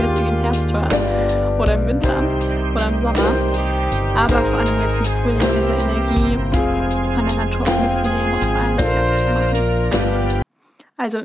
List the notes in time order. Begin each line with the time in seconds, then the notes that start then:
Already playing: D#2 D#3 G#3 A#3 D4 F4 G4
0.16 closed hi-hat
0.53 closed hi-hat
0.90 G1 G2 G#3 D4 F4 G4 D5, snare, clap, closed hi-hat
0.96 B3
1.29 closed hi-hat
1.66 B1, kick, closed hi-hat
2.01 C2 C3 D#3 G3 C4 D#4 G4 C5, kick, closed hi-hat
2.41 closed hi-hat
2.79 closed hi-hat
3.15 D#4 G4 A#4, snare, clap, closed hi-hat
3.24 C5
3.54 C4 D#4 G4, closed hi-hat
3.91 G1, closed hi-hat
4.27 G#1 G#2 D#3 G#3 C4 D#4 G#4 A#4 C5, kick, closed hi-hat
4.66 closed hi-hat
5.04 G#4, closed hi-hat
5.40 C2 C3 E3 A#3 C4 E4 G4 C5, snare, clap, closed hi-hat
5.79 closed hi-hat
6.16 G1, kick, closed hi-hat
6.52 F1 F3 G#3 C4 F4 G4 G#4, kick, closed hi-hat
6.60 G#4
6.91 closed hi-hat
7.29 closed hi-hat
7.66 C4 F4 G5, snare, clap, closed hi-hat
8.04 C4 F4 G#4, closed hi-hat
8.41 G#1, closed hi-hat
8.78 A#1 A#2 F3 A#3 D4 F4 G#4 A4 C5, kick, closed hi-hat
8.86 A#4
9.16 closed hi-hat
9.54 A#4, closed hi-hat
9.91 G1 G2 F3 G3 B3 D4 F4 G4 B4, snare, clap, closed hi-hat
10.30 closed hi-hat